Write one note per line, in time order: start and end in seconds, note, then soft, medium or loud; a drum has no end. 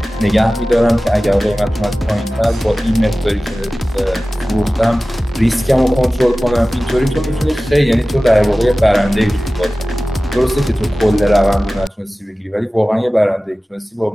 0.00 1.05 F1 loud
0.00 2.40 F4 medium
0.00 2.40 C5 medium
0.00 2.40 G5 medium
0.00 2.42 A#5 loud
0.00 snare loud
0.00 closed hi-hat medium
0.13 closed hi-hat soft
0.13 shaker soft
0.21 snare loud
0.21 closed hi-hat medium
0.21 closed hi-hat loud
0.21 shaker medium
0.30 kick loud
0.30 snare loud
0.30 closed hi-hat medium
0.38 closed hi-hat medium
0.55 closed hi-hat medium
0.55 closed hi-hat loud
0.55 shaker medium
0.72 snare loud
0.72 closed hi-hat medium
0.90 kick medium
0.90 snare loud
0.90 closed hi-hat medium
0.90 closed hi-hat loud
0.90 shaker medium
0.98 snare loud
0.98 closed hi-hat medium
0.98 shaker soft
1.07 kick loud
1.07 snare loud
1.07 closed hi-hat medium
1.15 snare loud
1.15 closed hi-hat medium
1.24 2.08 F1 loud
1.24 snare soft
1.24 closed hi-hat medium
1.24 closed hi-hat loud
1.24 shaker medium
1.32 kick loud
1.32 snare medium
1.32 shaker soft
1.41 snare loud
1.41 closed hi-hat medium
1.50 shaker soft
1.58 closed hi-hat medium
1.58 closed hi-hat loud
1.58 shaker medium
1.67 kick loud
1.75 snare soft
1.75 closed hi-hat medium
1.84 snare loud
1.84 closed hi-hat medium
1.93 kick medium
1.93 closed hi-hat loud
1.93 shaker medium
2.01 kick loud
2.01 snare soft
2.01 closed hi-hat medium
2.10 2.43 C2 loud
2.10 snare loud
2.10 closed hi-hat medium
2.18 snare soft
2.27 closed hi-hat medium
2.27 closed hi-hat loud
2.27 shaker medium
2.35 shaker soft
2.44 3.80 F1 loud
2.44 11.87 F4 medium
2.44 11.87 G4 medium
2.44 5.17 G#4 medium
2.44 kick loud
2.44 closed hi-hat medium
2.44 crash loud
2.52 shaker soft
2.61 kick medium
2.61 snare soft
2.61 closed hi-hat loud
2.61 closed hi-hat medium
2.61 shaker medium
2.78 snare loud
2.78 closed hi-hat medium
2.87 closed hi-hat soft
2.87 shaker soft
2.95 closed hi-hat loud
2.95 closed hi-hat medium
2.95 shaker medium
3.04 snare medium
3.13 closed hi-hat medium
3.21 shaker soft
3.30 kick loud
3.30 closed hi-hat medium
3.30 closed hi-hat loud
3.30 shaker medium
3.47 snare loud
3.47 closed hi-hat medium
3.47 closed hi-hat loud
3.64 closed hi-hat loud
3.64 closed hi-hat medium
3.64 shaker medium
3.73 snare medium
3.81 4.79 F1 loud
3.81 kick loud
3.81 closed hi-hat medium
3.81 open hi-hat medium
3.90 shaker soft
3.98 kick medium
3.98 snare soft
3.98 closed hi-hat medium
3.98 closed hi-hat loud
3.98 shaker medium
4.07 snare medium
4.15 snare loud
4.15 closed hi-hat medium
4.24 shaker soft
4.33 closed hi-hat medium
4.33 shaker medium
4.41 snare soft
4.41 closed hi-hat soft
4.50 snare soft
4.50 closed hi-hat medium
4.58 shaker soft
4.67 kick loud
4.67 closed hi-hat medium
4.67 closed hi-hat loud
4.67 shaker medium
4.75 5.01 D#1 loud
4.75 snare soft
4.75 closed hi-hat soft
4.84 snare loud
4.84 closed hi-hat medium
4.93 kick medium
4.93 snare medium
5.01 5.17 C#1 loud
5.01 snare loud
5.01 closed hi-hat medium
5.01 closed hi-hat loud
5.01 shaker medium
5.10 snare medium
5.10 closed hi-hat medium
5.14 snare medium
5.14 closed hi-hat medium
5.18 6.54 F1 loud
5.18 7.92 A#4 medium
5.18 kick loud
5.18 closed hi-hat medium
5.27 shaker soft
5.35 kick medium
5.35 snare soft
5.35 closed hi-hat medium
5.35 shaker medium
5.53 snare loud
5.53 closed hi-hat medium
5.61 closed hi-hat soft
5.61 shaker soft
5.70 closed hi-hat medium
5.70 shaker medium
5.78 snare medium
5.87 closed hi-hat medium
5.95 shaker soft
6.04 kick loud
6.04 closed hi-hat medium
6.04 shaker medium
6.21 snare loud
6.21 closed hi-hat medium
6.38 closed hi-hat medium
6.38 closed hi-hat loud
6.38 shaker medium
6.47 snare medium
6.55 7.05 F1 loud
6.55 kick loud
6.55 closed hi-hat medium
6.55 open hi-hat medium
6.64 shaker soft
6.72 kick medium
6.72 snare soft
6.72 closed hi-hat medium
6.72 shaker medium
6.81 snare medium
6.90 snare loud
6.90 closed hi-hat medium
6.98 shaker soft
7.07 7.91 F1 loud
7.07 closed hi-hat medium
7.07 shaker medium
7.15 snare soft
7.24 snare soft
7.24 closed hi-hat medium
7.33 shaker soft
7.41 kick loud
7.41 closed hi-hat medium
7.41 shaker medium
7.50 snare loud
7.50 snare soft
7.50 closed hi-hat medium
7.58 snare loud
7.58 closed hi-hat medium
7.67 kick medium
7.67 snare soft
7.67 closed hi-hat medium
7.75 closed hi-hat medium
7.75 shaker medium
7.92 9.28 F1 loud
7.92 10.66 G#4 loud
7.92 kick loud
7.92 closed hi-hat medium
8.01 shaker soft
8.10 kick medium
8.10 snare soft
8.10 closed hi-hat medium
8.10 shaker medium
8.27 snare loud
8.27 closed hi-hat medium
8.35 closed hi-hat soft
8.35 shaker soft
8.44 closed hi-hat medium
8.44 shaker medium
8.52 snare medium
8.61 closed hi-hat medium
8.70 shaker soft
8.78 kick loud
8.78 closed hi-hat medium
8.78 shaker medium
8.95 snare loud
8.95 closed hi-hat medium
9.12 closed hi-hat medium
9.12 shaker medium
9.21 snare medium
9.30 10.26 F1 loud
9.30 kick loud
9.30 closed hi-hat medium
9.30 open hi-hat medium
9.38 shaker soft
9.47 kick medium
9.47 snare soft
9.47 closed hi-hat medium
9.47 shaker medium
9.55 snare medium
9.64 snare loud
9.64 closed hi-hat medium
9.73 shaker soft
9.81 closed hi-hat medium
9.81 shaker medium
9.90 snare soft
9.90 closed hi-hat soft
9.98 snare soft
9.98 closed hi-hat medium
10.07 shaker soft
10.15 kick loud
10.15 closed hi-hat loud
10.15 closed hi-hat medium
10.15 shaker medium
10.24 10.53 E1 loud
10.24 snare soft
10.24 closed hi-hat soft
10.33 snare loud
10.33 closed hi-hat loud
10.33 closed hi-hat medium
10.41 kick medium
10.41 snare medium
10.41 snare soft
10.50 10.65 D#1 loud
10.50 snare loud
10.50 closed hi-hat medium
10.50 shaker medium
10.58 snare medium
10.58 closed hi-hat medium
10.63 snare medium
10.63 closed hi-hat medium
10.67 11.65 F1 loud
10.67 11.87 A#4 loud
10.67 kick loud
10.67 closed hi-hat medium
10.75 shaker soft
10.84 kick medium
10.84 snare soft
10.84 closed hi-hat medium
10.84 shaker medium
11.01 snare loud
11.01 closed hi-hat medium
11.10 closed hi-hat soft
11.10 shaker soft
11.18 closed hi-hat medium
11.18 shaker medium
11.27 snare medium
11.35 closed hi-hat medium
11.44 shaker soft
11.53 kick loud
11.53 closed hi-hat medium
11.53 closed hi-hat loud
11.53 shaker medium
11.65 11.87 D#1 loud
11.70 snare loud
11.70 closed hi-hat loud
11.70 closed hi-hat medium